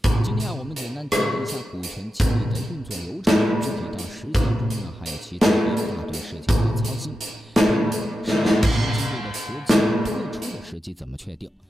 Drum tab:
CC |------------|------------|------------|------------|
HH |x-x-x-x-x-x-|x-x-x-x-x-x-|x-x-x-x-x-x-|x-x-x-x-x---|
SD |------r-----|------o-----|------o-----|------o---oo|
BD |o-----------|o-----------|o-----------|o-----------|

CC |x-----------|
HH |--x-x-x-x-x-|
SD |------o-----|
BD |o-----------|